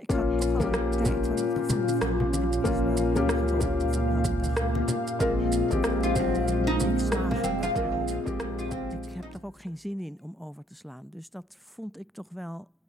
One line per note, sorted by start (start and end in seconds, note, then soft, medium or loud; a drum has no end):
0.09 1.31 A#1 medium
0.09 10.31 A#2 medium
0.09 0.56 A#3 medium
0.09 0.56 C#4 medium
0.09 0.57 F4 medium
0.09 kick loud
0.09 shaker soft
0.40 7.27 F4 medium
0.40 shaker medium
0.45 10.31 A#3 medium
0.56 1.02 A#3 medium
0.56 10.31 F5 medium
0.56 high conga medium
0.61 1.02 C#4 medium
0.61 1.03 G4 medium
0.61 kick medium
0.61 muted conga medium
0.61 shaker soft
0.74 cross-stick loud
0.74 shaker soft
0.89 5.20 C#4 medium
0.89 shaker soft
1.03 2.61 A#3 medium
1.03 2.62 C#4 medium
1.03 2.63 F4 medium
1.03 kick loud
1.03 low conga medium
1.03 shaker medium
1.25 shaker soft
1.38 high conga soft
1.38 shaker soft
1.56 muted conga medium
1.69 high conga medium
1.69 low conga medium
1.69 shaker medium
1.88 muted conga soft
1.88 shaker soft
2.01 2.59 A#1 medium
2.01 cross-stick loud
2.01 shaker soft
2.20 low conga loud
2.33 muted conga medium
2.33 high conga soft
2.33 shaker medium
2.53 shaker soft
2.64 3.17 A#1 medium
2.64 3.11 A#3 medium
2.64 3.11 C#4 medium
2.64 3.12 F4 loud
2.64 kick loud
2.64 shaker soft
2.97 shaker medium
3.15 4.82 C#2 medium
3.15 3.57 A#3 medium
3.15 3.58 C#4 medium
3.15 3.58 G4 medium
3.15 muted conga soft
3.15 high conga medium
3.15 shaker soft
3.29 cross-stick medium
3.29 shaker soft
3.48 shaker soft
3.59 5.16 A#3 medium
3.59 5.17 C#4 medium
3.59 5.18 F4 medium
3.59 kick loud
3.59 low conga medium
3.59 shaker medium
3.80 shaker soft
3.93 shaker soft
4.24 kick loud
4.24 high conga medium
4.24 shaker medium
4.44 shaker soft
4.57 cross-stick loud
4.57 shaker soft
4.75 muted conga medium
4.75 high conga medium
4.88 low conga medium
4.88 shaker medium
5.07 shaker soft
5.19 5.62 A#1 medium
5.19 5.66 G#3 medium
5.19 5.31 A#3 medium
5.19 5.67 C4 medium
5.19 5.67 F4 loud
5.19 kick loud
5.19 shaker soft
5.52 shaker medium
5.59 10.31 C4 medium
5.70 7.38 A#1 medium
5.70 6.12 G#3 medium
5.70 6.13 C4 medium
5.70 6.14 G4 medium
5.70 kick medium
5.70 muted conga soft
5.70 high conga medium
5.70 shaker soft
5.81 10.31 G#3 medium
5.81 cross-stick medium
5.81 shaker soft
6.03 6.15 F4 medium
6.03 shaker soft
6.14 7.72 G#3 medium
6.14 6.34 C4 medium
6.14 7.73 C4 medium
6.14 7.74 F4 medium
6.14 kick loud
6.14 low conga medium
6.14 shaker medium
6.35 shaker soft
6.48 high conga soft
6.48 shaker soft
6.67 6.74 D#4 loud
6.67 muted conga soft
6.80 high conga medium
6.80 low conga medium
6.80 shaker medium
6.99 muted conga soft
6.99 shaker soft
7.12 cross-stick loud
7.12 shaker soft
7.31 7.43 A#3 medium
7.31 low conga loud
7.44 7.68 F1 medium
7.44 7.62 C4 medium
7.44 muted conga medium
7.44 high conga soft
7.44 shaker medium
7.63 7.70 F4 loud
7.63 shaker soft
7.74 8.18 A#1 loud
7.74 8.21 G#3 medium
7.74 7.87 A#3 medium
7.74 8.22 C4 medium
7.74 8.22 F4 loud
7.74 kick loud
7.74 shaker soft
8.08 shaker medium
8.25 9.93 A#1 medium
8.25 8.67 G#3 medium
8.25 8.68 C4 medium
8.25 8.69 G4 medium
8.25 kick medium
8.25 muted conga soft
8.25 high conga medium
8.25 shaker soft
8.40 cross-stick loud
8.40 shaker soft
8.59 8.71 F4 medium
8.59 shaker soft
8.69 10.27 G#3 medium
8.69 10.28 C4 medium
8.69 8.89 C4 medium
8.69 kick loud
8.69 low conga medium
8.69 shaker medium
8.73 10.29 F4 medium
8.91 shaker soft
9.03 shaker soft
9.23 9.30 D#4 loud
9.35 kick loud
9.35 high conga medium
9.35 shaker medium
9.54 shaker soft
9.67 cross-stick loud
9.67 shaker soft
9.86 9.98 A#3 medium
9.86 muted conga medium
9.86 high conga medium
9.99 10.17 C4 medium
9.99 low conga medium
9.99 shaker medium
10.18 10.26 F4 loud
10.18 shaker soft